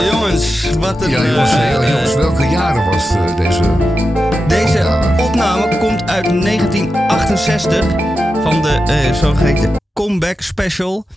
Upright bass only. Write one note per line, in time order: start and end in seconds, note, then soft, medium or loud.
0.00 0.24 D2 medium
0.30 0.62 A1 medium
0.64 0.81 G1 medium
0.82 1.64 A1 medium
1.70 2.19 E2 medium
2.22 3.04 D2 medium
3.10 3.59 F2 loud
3.63 4.44 A1 medium
4.49 4.98 E2 loud
5.01 5.83 D2 medium
5.88 6.38 A1 medium
6.41 7.23 A1 medium
7.29 7.78 E2 medium
7.81 8.63 D2 medium
8.69 9.18 A1 loud
9.22 9.79 A1 medium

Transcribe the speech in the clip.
Jongens, wat een... Ja, jongens, eh, eh, eh, jongens welke jaren was deze Deze opname? opname komt uit 1968 van de eh, zogeheten Comeback Special.